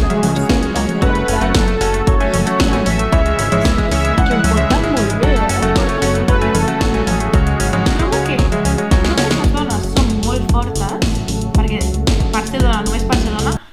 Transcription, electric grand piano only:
0.10 0.33 C#3 medium
0.10 0.33 G#3 medium
0.10 0.33 C#4 medium
0.10 0.33 F#4 medium
0.10 0.33 E5 medium
0.36 0.47 C#3 medium
0.36 0.47 G#3 medium
0.36 0.47 C#4 medium
0.36 0.47 F#4 medium
0.36 0.47 C#5 medium
0.49 0.73 C#3 medium
0.49 0.73 G#3 medium
0.49 0.73 C#4 medium
0.49 0.73 F#4 medium
0.49 0.73 C#5 medium
0.76 0.99 G#3 medium
0.76 0.99 C#4 medium
0.76 0.99 F#4 medium
0.76 0.99 C#5 medium
1.02 1.38 F#3 medium
1.02 1.38 C#4 medium
1.02 1.38 F#4 medium
1.02 1.38 A4 medium
1.02 1.38 F#5 loud
1.41 1.62 F#3 medium
1.41 1.62 C#4 medium
1.41 1.62 F#4 medium
1.41 1.62 A4 medium
1.41 1.62 F#5 loud
1.81 2.01 F#3 medium
1.81 2.01 C#4 medium
1.81 2.01 F#4 medium
1.81 2.01 A4 medium
1.81 2.01 F#5 medium
2.20 2.44 F#3 medium
2.20 2.44 C#4 medium
2.20 2.44 F#4 medium
2.20 2.44 A4 medium
2.20 2.44 G#5 medium
2.47 2.70 F#3 medium
2.47 2.70 C#4 medium
2.47 2.70 F#4 medium
2.47 2.70 A4 medium
2.47 2.70 F#5 medium
2.73 3.09 F#3 medium
2.73 3.09 C#4 medium
2.73 3.09 F#4 medium
2.73 3.09 A4 medium
2.73 3.09 G#5 medium
3.13 3.49 C#3 medium
3.13 3.49 G#3 medium
3.13 3.49 C#4 medium
3.13 3.49 E4 medium
3.13 3.49 C#5 loud
3.52 3.72 C#3 medium
3.52 3.72 G#3 medium
3.52 3.72 C#4 medium
3.52 3.72 E4 medium
3.52 3.72 C#5 loud
3.91 4.12 C#3 medium
3.91 4.12 G#3 medium
3.91 4.12 C#4 medium
3.91 4.12 E4 medium
3.91 4.12 C#5 loud
4.31 4.54 C#3 medium
4.31 4.54 G#3 medium
4.31 4.54 C#4 medium
4.31 4.54 E4 medium
4.31 4.54 E5 medium
4.57 4.80 C#3 medium
4.57 4.80 G#3 medium
4.57 4.80 C#4 medium
4.57 4.80 E4 medium
4.57 4.80 C#5 medium
4.84 5.20 C#3 medium
4.84 5.20 G#3 medium
4.84 5.20 C#4 medium
4.84 5.20 E4 medium
4.84 5.20 E5 medium
5.23 5.59 F#3 medium
5.23 5.59 C#4 medium
5.23 5.59 F#4 medium
5.23 5.59 A4 medium
5.23 5.59 F#5 loud
5.62 5.83 F#3 medium
5.62 5.83 C#4 medium
5.62 5.83 F#4 medium
5.62 5.83 A4 medium
5.62 5.83 F#5 loud
6.02 6.22 F#3 medium
6.02 6.22 C#4 medium
6.02 6.22 F#4 medium
6.02 6.22 A4 medium
6.02 6.22 F#5 loud
6.41 6.65 F#3 medium
6.41 6.65 C#4 medium
6.41 6.65 F#4 medium
6.41 6.65 A4 medium
6.41 6.65 G#5 medium
6.68 6.91 F#3 medium
6.68 6.91 C#4 medium
6.68 6.91 F#4 medium
6.68 6.91 A4 medium
6.68 6.91 F#5 medium
6.94 7.30 F#3 medium
6.94 7.30 C#4 medium
6.94 7.30 F#4 medium
6.94 7.30 A4 medium
6.94 7.30 G#5 medium
7.33 7.70 C#3 medium
7.33 7.70 G#3 medium
7.33 7.70 C#4 medium
7.33 7.70 F#4 medium
7.33 7.70 C#5 loud
7.73 7.93 C#3 medium
7.73 7.93 G#3 medium
7.73 7.93 C#4 medium
7.73 7.93 F#4 medium
7.73 7.93 C#5 loud
8.12 8.33 C#3 medium
8.12 8.33 G#3 medium
8.12 8.33 C#4 medium
8.12 8.33 F#4 medium
8.12 8.33 C#5 medium
8.52 8.75 C#3 medium
8.52 8.75 G#3 medium
8.52 8.75 C#4 medium
8.52 8.75 F#4 medium
8.52 8.75 E5 medium
8.78 8.89 C#3 medium
8.78 8.89 G#3 medium
8.78 8.89 C#4 medium
8.78 8.89 F#4 medium
8.78 8.89 C#5 medium
8.91 9.15 C#3 medium
8.91 9.15 G#3 medium
8.91 9.15 C#4 medium
8.91 9.15 F#4 medium
8.91 9.15 C#5 medium
9.18 9.41 G#3 medium
9.18 9.41 C#4 medium
9.18 9.41 F#4 medium
9.18 9.41 C#5 medium

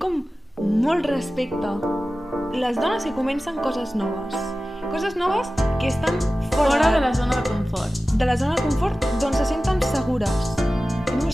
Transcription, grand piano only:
0.57 1.03 F3 medium
0.57 1.03 C4 medium
0.57 1.03 D4 medium
0.57 1.03 G4 medium
0.57 1.03 A4 medium
1.07 1.48 F3 medium
1.07 1.48 C4 medium
1.07 1.48 D4 medium
1.07 1.49 G4 medium
1.07 1.49 A4 medium
1.51 1.80 G2 medium
1.51 1.81 A#3 medium
1.51 1.81 D4 medium
1.51 1.81 F4 medium
1.51 1.81 A4 medium
1.82 2.28 G2 medium
1.82 2.28 A#3 medium
1.82 2.28 D4 medium
1.82 2.28 F4 medium
1.82 2.28 A4 medium
2.32 2.54 G2 medium
2.32 2.54 A#3 medium
2.32 2.54 D4 medium
2.32 2.54 F4 medium
2.32 2.55 A4 medium
2.76 3.50 A3 medium
2.76 3.50 D4 medium
2.76 3.50 E4 medium
2.76 3.50 G4 loud
3.57 3.98 A3 medium
3.57 3.98 D4 medium
3.57 3.98 E4 medium
3.57 3.98 G4 medium
4.01 4.30 G3 medium
4.01 4.31 C4 medium
4.01 4.31 E4 medium
4.01 4.31 G4 medium
4.33 4.78 G3 medium
4.33 4.78 C4 medium
4.33 4.78 E4 medium
4.33 4.78 G4 medium
4.82 5.04 G3 medium
4.82 5.04 C4 medium
4.82 5.05 E4 medium
4.82 5.05 G4 medium
5.26 5.51 G3 medium
5.26 5.51 C4 medium
5.26 5.51 E4 medium
5.26 5.51 G4 medium
5.58 6.03 A3 medium
5.58 6.03 C4 medium
5.58 6.03 E4 medium
5.58 6.03 G4 loud
6.07 6.48 A3 medium
6.07 6.48 C4 medium
6.07 6.48 E4 medium
6.07 6.48 G4 medium
6.51 6.81 A3 medium
6.51 6.81 C4 medium
6.51 6.81 E4 medium
6.51 6.81 G4 medium
6.83 7.28 A3 medium
6.83 7.28 C4 medium
6.83 7.28 E4 medium
6.83 7.28 G4 loud
7.32 7.54 A3 medium
7.32 7.54 C4 medium
7.32 7.54 E4 medium
7.32 7.55 G4 medium
8.57 8.98 A3 medium
8.57 8.98 C4 medium
8.57 8.98 E4 medium
8.57 8.99 G4 medium
9.01 9.31 A3 medium
9.01 9.31 C4 medium
9.01 9.31 E4 medium
9.01 9.31 G4 medium
9.32 9.78 A3 medium
9.32 9.78 C4 medium
9.32 9.78 E4 medium
9.32 9.78 G4 loud
9.82 10.04 A3 medium
9.82 10.04 C4 medium
9.82 10.05 E4 medium
9.82 10.05 G4 medium
10.26 10.51 A3 medium
10.26 10.51 C4 medium
10.26 10.51 E4 medium
10.26 10.51 G4 medium
10.57 11.03 A3 medium
10.57 11.03 C4 medium
10.57 11.03 D4 medium
10.57 11.03 F4 loud
11.07 11.32 A3 medium
11.07 11.32 C4 medium
11.07 11.32 D4 medium
11.07 11.32 F4 medium

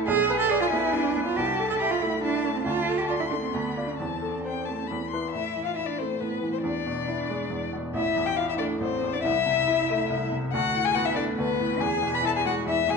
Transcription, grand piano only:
0.00 0.11 C2 medium
0.00 0.11 A3 medium
0.00 0.11 E4 medium
0.00 0.11 A4 medium
0.00 0.11 C5 medium
0.08 1.32 B1 medium
0.30 0.64 B4 medium
0.51 0.85 D5 medium
0.73 1.07 B3 medium
0.94 1.28 E4 medium
1.17 1.37 B3 medium
1.38 2.63 C2 medium
1.59 1.93 A4 medium
1.82 2.15 E5 soft
2.01 2.36 A3 soft
2.23 2.57 E4 medium
2.45 2.66 A3 soft
2.66 3.51 D2 medium
2.89 3.23 A4 soft
3.10 3.45 D5 soft
3.31 3.53 A3 soft
3.54 3.97 D2 medium
3.77 3.97 F4 soft
3.77 3.97 D5 soft
4.00 4.87 E2 soft
4.22 4.57 A4 soft
4.45 4.81 C5 soft
4.68 4.90 A3 soft
4.91 5.33 E2 soft
5.13 5.32 E4 soft
5.13 5.32 B4 soft
5.35 6.19 A2 soft
5.56 5.91 E3 soft
5.79 6.13 E4 soft
6.00 6.35 A3 soft
6.21 6.63 A2 soft
6.42 6.64 E3 soft
6.64 7.49 E2 medium
6.86 7.21 B2 soft
7.08 7.43 E4 soft
7.29 7.64 G#3 soft
7.50 7.93 E2 soft
7.73 7.95 B2 soft
7.94 8.79 A1 medium
8.16 8.51 E2 soft
8.37 8.72 E4 soft
8.59 8.94 A3 soft
8.80 9.23 A1 medium
9.02 9.24 E2 soft
9.24 10.08 C2 medium
9.46 9.81 C3 soft
9.67 10.02 E4 soft
9.90 10.24 A3 soft
10.10 10.52 C2 medium
10.32 10.54 C3 soft
10.53 11.37 D2 medium
10.74 11.09 A2 soft
10.95 11.30 B3 medium
11.16 11.51 A3 soft
11.38 11.80 D2 medium
11.59 11.81 A2 soft
11.80 12.65 E2 medium
12.02 12.37 B2 soft
12.23 12.58 E4 medium
12.45 12.80 G#3 soft
12.67 12.96 E2 medium
12.88 12.96 B2 soft

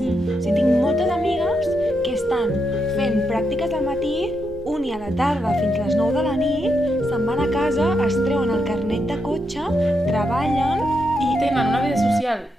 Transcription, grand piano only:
0.07 2.45 F2 soft
0.27 0.57 A#4 soft
0.45 0.76 G#3 soft
0.66 0.97 A#4 soft
0.86 1.17 F4 soft
1.05 1.37 A#4 soft
1.25 1.57 G4 soft
1.45 1.77 A#4 soft
1.66 1.98 F4 soft
1.86 2.19 A#4 soft
2.07 2.27 C5 soft
2.28 2.49 A#4 soft
2.49 5.02 C#2 soft
2.73 3.07 G#4 soft
2.95 3.29 G#3 soft
3.16 3.50 G#4 soft
3.37 3.71 F4 soft
3.58 3.92 G#4 soft
3.80 4.13 F4 soft
4.01 4.34 G#4 soft
4.22 4.56 F4 soft
4.43 4.77 G#4 soft
4.65 4.86 A#4 soft
4.87 5.07 G#4 soft
5.06 7.35 F2 soft
5.47 6.09 C3 soft
5.85 6.47 C4 soft
6.24 6.86 D#4 soft
6.63 7.24 C4 soft
7.00 7.39 C3 soft
7.39 8.88 C2 soft
7.77 8.38 G2 soft
8.14 8.76 C4 soft
8.53 8.91 D4 soft
8.90 9.64 A#1 soft
9.30 9.64 F4 soft
9.30 9.64 G4 soft
9.67 11.89 F2 soft
10.05 10.66 C3 soft
10.43 11.03 C4 soft
10.82 11.41 D#4 soft
11.18 11.78 C4 soft
11.56 11.93 C3 soft
11.94 12.23 G#2 soft

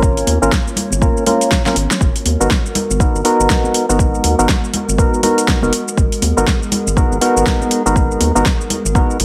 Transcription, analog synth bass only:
0.00 0.23 G#1 medium
0.27 0.38 D#2 medium
0.42 0.49 G#1 medium
0.92 1.08 G#1 medium
1.76 1.87 G#1 medium
2.01 2.12 G#1 medium
2.26 2.36 D#2 medium
2.40 2.48 G#1 medium
2.90 3.07 G#1 medium
3.15 3.22 G#1 loud
3.40 3.47 G#1 loud
3.89 4.20 G#1 medium
4.24 4.35 D#2 medium
4.39 4.46 G#1 loud
4.88 5.05 G#1 medium
5.63 5.70 F#1 loud
5.98 6.08 G#1 medium
6.22 6.33 D#2 medium
6.37 6.44 G#1 loud
6.87 7.03 G#1 medium
7.12 7.19 G#1 loud
7.36 7.44 G#1 loud
7.86 8.16 G#1 medium
8.21 8.31 D#2 medium
8.36 8.43 G#1 loud
8.85 9.02 G#1 medium
9.20 9.24 G#1 loud

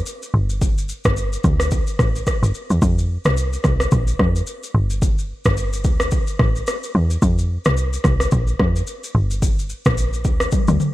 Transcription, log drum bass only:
0.34 0.93 G1 loud
1.05 1.37 G1 medium
1.44 1.80 D2 medium
1.99 2.22 A1 medium
2.43 2.52 G1 medium
2.70 2.80 E2 medium
2.82 3.18 F2 loud
3.25 3.58 C2 medium
3.65 3.87 C2 medium
3.92 4.15 A#1 medium
4.19 4.42 F2 medium
4.75 5.33 G1 loud
5.46 5.86 G1 medium
5.85 6.21 D2 loud
6.40 6.62 A1 medium
6.95 7.18 E2 medium
7.22 7.58 F2 loud
7.66 7.98 C2 medium
8.05 8.27 C2 medium
8.32 8.55 A#1 loud
8.60 8.82 F2 medium
9.15 9.74 G1 loud
9.86 10.26 A#1 medium
10.25 10.48 D2 medium
10.68 10.78 D2 medium

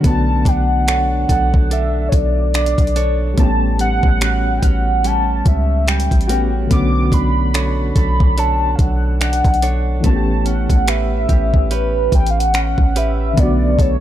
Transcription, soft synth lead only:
0.06 0.49 A5 loud
0.48 1.30 F#5 loud
1.31 1.74 F#5 medium
1.72 2.10 E5 loud
2.09 2.16 C#5 medium
2.14 2.55 D5 medium
2.56 3.17 D5 medium
3.39 3.77 A5 loud
3.81 4.53 F#5 loud
4.58 4.65 G5 medium
4.64 5.07 F#5 loud
5.06 5.49 A5 loud
5.47 5.90 E5 medium
5.89 6.54 G5 loud
6.72 7.15 D6 loud
7.14 7.97 B5 loud
7.97 8.41 B5 loud
8.39 8.77 A5 loud
8.75 8.82 F5 medium
8.81 9.22 F#5 medium
9.22 9.83 F#5 loud
10.05 10.49 A5 loud
10.47 10.91 F#5 medium
10.89 11.74 E5 loud
11.73 12.13 B4 medium
12.15 12.32 G5 medium
12.30 12.40 F5 medium
12.39 12.99 F#5 medium
12.98 13.41 E5 medium
13.40 13.82 D5 loud
13.81 14.00 C#5 medium

